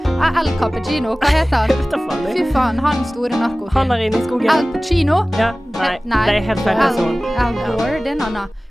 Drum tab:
HH |x-x-x-|x-x-x-|x-x-x-|x-x-x-|
SD |--o-o-|--o-o-|--o-o-|--o-o-|
BD |o-----|o-----|o-----|o-----|

HH |x-x-x-|x-x-x-|x-x-x-|
SD |--o-o-|--o-o-|--o-o-|
BD |o-----|o-----|o-----|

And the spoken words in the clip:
Al Cappuccino, hva heter Jeg han? vet da faen. jeg. Fy faen, han store Han narkofyren. der inne i skogen. Al Pacino? Ja, nei, det er helt feil Al, person. Al Gore, det er en annen.